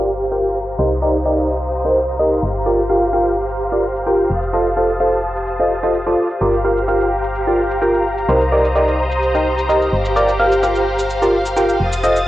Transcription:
Already playing: G1 F4 G4 A#4 C5 D5 F5 A#5, downlifter
0.21 shaker
0.32 F4 G4 A#4 G5, shaker
0.44 shaker
0.68 shaker
0.78 C2 D#4 G4 A#4 C5 D#6, shaker
0.91 shaker
1.02 D#4 G4 A#4 D5
1.15 shaker
1.25 D#4 G4 A#4 D5, shaker
1.38 shaker
1.61 shaker
1.73 shaker
1.85 D#4 G4 A#4 C5, shaker
2.08 shaker
2.19 D#4 G4 A#4 D#5, shaker
2.32 shaker
2.43 G1 G4 F5
2.55 shaker
2.66 F4 G4 A#4 D5, shaker
2.79 shaker
2.89 F4 G4 A#4 F5
3.02 shaker
3.13 F4 G4 A#4 F5, shaker
3.26 shaker
3.49 shaker
3.60 shaker
3.72 F4 G4 A#4 D5, shaker
3.96 shaker
4.07 F4 G4 A#4 G5, shaker
4.19 shaker
4.30 F1 D#6 A6
4.43 shaker
4.53 F4 A4 C5 D#5, shaker
4.59 A5
4.66 shaker
4.77 F4 A4 C5 F5
4.90 shaker
5.00 F4 A4 C5 F5, shaker
5.13 shaker
5.36 shaker
5.48 shaker
5.60 F4 A4 C5 D#5, shaker
5.83 F4 A4 C5 D#5, shaker
5.94 shaker
6.06 F4 A4 C5 D5, shaker
6.30 shaker
6.41 G1 F4 G4 A#4 D5 F5 A#5, shaker
6.54 shaker
6.64 F4 G4 A#4 F5
6.77 shaker
6.88 F4 G4 A#4 F5, shaker
7.01 shaker
7.06 A#5
7.24 shaker
7.35 shaker
7.47 F4 G4 A#4 D5, shaker
7.71 shaker
7.82 F4 G4 A#4 G5, shaker
7.94 shaker
8.18 shaker
8.28 C2 D#4 G4 A#4 C5 D#6, shaker
8.41 shaker
8.46 C5
8.52 D#4 G4 A#4 D5
8.65 shaker
8.75 D#4 G4 A#4 D5, shaker
8.88 shaker
9.11 shaker
9.22 shaker
9.35 D#4 G4 A#4 C5, shaker
9.58 shaker
9.69 D#4 G4 A#4 D#5, shaker
9.82 shaker
9.93 G1 G4 F5
10.05 shaker
10.16 F4 G4 A#4 D5, shaker
10.29 shaker
10.39 F4 G4 A#4 F5
10.45 F5
10.52 shaker
10.63 F4 G4 A#4 F5, shaker
10.75 shaker
10.99 shaker
11.10 shaker
11.22 F4 G4 A#4 D5, shaker
11.46 shaker
11.57 F4 G4 A#4 G5, shaker
11.69 shaker
11.80 F1 D#6 A6
11.93 shaker
12.03 F4 A4 C5 D#5, shaker
12.16 shaker

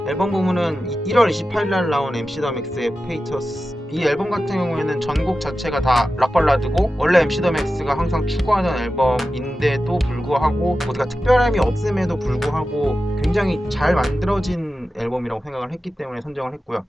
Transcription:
Already playing: G#2 G#3 C4 D#4 G#4
0.12 C4
0.29 G#2 G#4
0.52 C4
0.70 G#3
0.92 D#4
1.10 G#2 C5
1.32 G#4
1.50 G#3 A#4
1.74 C4
1.92 A#2 G#4
2.14 C#4
2.32 G#3
2.54 F4
2.72 A#2
2.96 G#4
3.14 G#3
3.36 C#4
3.54 A#2 G#4
3.77 C#4
3.95 G#3 F4
4.17 F4
4.35 A#2 G4
4.57 G#4
4.75 G#3 G#4
4.97 C#4
5.15 G#1 G#2 G#4 C5, kick
5.37 C4
5.55 G#3
5.78 A#1 D#4
5.97 G#2, clap
6.18 G#4
6.37 G#1 G#3 G#4
6.60 C4
6.78 G#2 G#4, kick
7.00 C4
7.19 C2 G#3 G#4
7.41 D#4
7.58 G#1 G#2 G4, clap
7.81 G#4
7.99 G#1 G#3 F4
8.22 C4
8.39 A#1 A#2 G#4, kick
8.63 C#4
8.81 G#3
9.02 C2 F4
9.20 A#2, clap
9.43 G#4
9.60 A#1 G#3
9.84 C#4
10.00 A#2 G#4, kick
10.24 C#4
10.41 C#2 G#3
10.64 F4
10.81 A#1 A#2, clap
11.04 G#4
11.22 G1 G#3
11.45 C#4
11.62 G#1 G#2 G#4, kick
11.86 C4
12.04 G#3
12.25 A#1 D#4
12.43 G#2, clap
12.67 G#4
12.83 G#1 G#3 G#4
13.07 C4
13.24 G#2 G#4, kick
13.48 C4
13.65 C2 G#3
13.87 D#4
14.04 G#1 G#2, clap
14.28 G#4
14.45 G#1 G#3

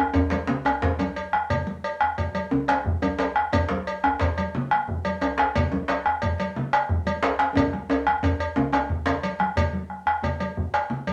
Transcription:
0.14 bombo low, cowbell, djembe slap, djembe tone, djembe bass
0.30 cowbell, djembe slap, high conga
0.47 djembe slap, low conga
0.65 bombo rim, cowbell, djembe tone
0.82 bombo rim, bombo low, djembe slap, djembe bass
0.99 bombo rim, cowbell, djembe tone, high conga, djembe bass
1.16 cowbell, djembe slap
1.33 bombo rim, djembe slap, high conga
1.50 bombo low, cowbell, high conga, low conga, djembe bass
1.67 high conga
1.84 cowbell
2.01 bombo rim, djembe tone
2.18 bombo low, cowbell, high conga
2.34 cowbell, djembe slap, high conga
2.51 djembe tone, low conga
2.68 bombo rim, cowbell, djembe slap, high conga
2.85 bombo low, djembe slap, djembe bass
3.02 cowbell, djembe tone, high conga
3.19 bombo rim, cowbell, djembe slap
3.36 bombo rim, djembe slap
3.53 bombo low, cowbell, djembe tone, high conga, djembe bass, low conga
3.69 djembe slap, high conga
3.87 cowbell
4.04 bombo rim, djembe tone
4.19 bombo low, cowbell, djembe slap, high conga, djembe bass
4.37 cowbell, djembe slap, high conga
4.55 low conga
4.71 bombo rim, djembe slap, high conga
4.87 bombo low, djembe slap, djembe bass
5.04 cowbell, djembe tone, high conga
5.21 bombo rim, cowbell, djembe tone
5.38 bombo rim, djembe slap
5.55 bombo low, cowbell, high conga, djembe bass, low conga
5.72 djembe tone, high conga
5.88 cowbell, djembe slap
6.06 bombo rim, djembe tone
6.22 bombo low, cowbell, djembe slap, high conga, djembe bass
6.38 cowbell, djembe slap, high conga
6.56 low conga
6.73 bombo rim, cowbell, djembe slap
6.89 bombo low, djembe slap, djembe bass
7.06 cowbell, djembe tone, high conga
7.23 bombo rim, cowbell, djembe slap
7.39 bombo rim, djembe slap
7.56 bombo low, cowbell, djembe slap, djembe tone, high conga, djembe bass, low conga
7.73 bombo rim, high conga
7.90 cowbell, djembe tone, high conga
8.07 bombo rim, djembe tone, high conga
8.23 bombo low, cowbell, djembe tone, high conga, djembe bass
8.40 cowbell, djembe slap
8.56 bombo rim, djembe tone, low conga
8.72 bombo rim, cowbell, djembe tone
8.89 bombo low, djembe slap, djembe bass, low conga
9.06 cowbell, djembe slap, djembe tone, low conga
9.23 cowbell, high conga
9.39 bombo rim, djembe slap, high conga
9.56 bombo low, cowbell, djembe slap, djembe bass, low conga
9.73 high conga
9.90 bombo rim
10.06 bombo rim, djembe slap, djembe tone
10.22 bombo rim, cowbell, high conga, djembe bass, low conga
10.40 cowbell, djembe slap, high conga
10.57 bombo low, djembe slap, high conga
10.74 bombo rim, cowbell
10.89 bombo rim, djembe slap, high conga, low conga
11.07 cowbell, djembe tone, high conga

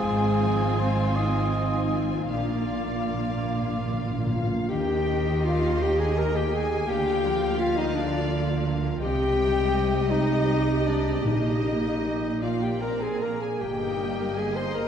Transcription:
Already playing: F2 G#3 C4 F4 G#4 C5 G#5
0.07 G#1 G#2
0.43 F3
0.79 G#3 C4 C5
1.15 D#4 F4 D#5
1.52 C5
1.91 F4
2.30 A#1 A#2 A#3 D4 F4 D5 F5
2.39 A#2
2.55 A#2
2.64 A#2
2.72 A#2 A#3
2.80 A#2
2.88 A#2
2.96 A#2
3.04 A#2
3.12 A#2 F3
3.20 A#2
3.29 A#2
3.37 A#2
3.45 A#2
3.53 A#2 F4
3.60 A#2
3.69 A#2
3.76 A#2
3.85 A#2
3.92 A#2 A#4
4.01 A#2
4.10 A#2
4.18 A#2
4.27 A#2
4.31 A#2 F4 F5
4.43 A#2
4.50 A#2
4.58 A#2
4.69 D#2 D#3 A#3 G4 D#5 G5
5.09 D#4
5.45 F4 G4 F5
5.82 G4 G5 A#5
5.99 G#4 G#5
6.18 A#4 D#5 A#5
6.36 G4 G5
6.54 G4 G#4 G#5
6.88 D2 D3 F4 G4 F5 G5
7.25 F3
7.59 F4 A#4 F5
7.77 D#4 D#5
7.94 D4 D5 F5
8.30 F4
8.66 A#4
9.01 C2 C3 G3 G4 D#5 G5
9.36 G3
9.73 G4
10.10 D#4 D#5
10.48 G4
10.86 D4 D#4 D5
11.24 A#1 A#2 A#3 D#4 D#5
11.63 A#3
12.03 D#4 G4
12.41 A#2 A#3 F4 D5 F5
12.62 G4 G5
12.81 A#3 C4 A#4 A#5
13.02 G#4 G#5
13.21 A#3 D4 A#4 A#5
13.41 G#4 G#5
13.60 G1 G2 A#3 G4 D#5 G5
13.81 D#4
13.99 A#3 G4
14.18 A#4
14.37 G4 G#4 A#4 G#5
14.55 D#4 C5 C6
14.74 G1 G2 A#3 A#4 D#5 A#5

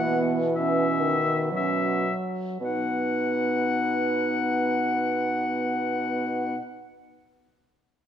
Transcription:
Already playing: B2 E3 A#3 F#5
0.09 B3
0.54 C#4 E5
1.00 D#3
1.52 F#3 C#4
1.56 E5
2.60 B2 B3 D#4
2.64 F#5

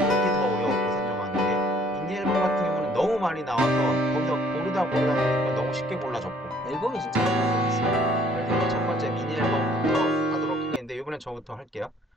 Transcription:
0.00 G3 D4 F#4 A4 A#4
0.10 B4
0.67 G3 D4 F#4 A4
0.71 B4
1.34 G3 D4 F#4 A4
1.38 B4
2.24 G3 D4 F#4 A4
2.28 C5
2.35 D5
3.58 C3 C4 D#4 G4
3.62 D5
4.92 C3 C4 D#4 G4
4.96 D5
5.14 C3 C4 D#4 G4
5.19 D#5
6.51 B5
6.73 A5
6.95 G5
7.15 A2 E3 B3 F#4 G4
7.19 C5
7.26 C#5
7.82 A2 E3 B3 F#4 G4
7.87 D5
7.93 E5
8.49 A2 E3 B3 F#4 G4
8.54 C5
8.60 C#5
9.39 A2 E3 B3 F#4 G4
9.44 C#5
9.84 D#3 D#4 F4 G4
9.88 C5
9.95 C#5

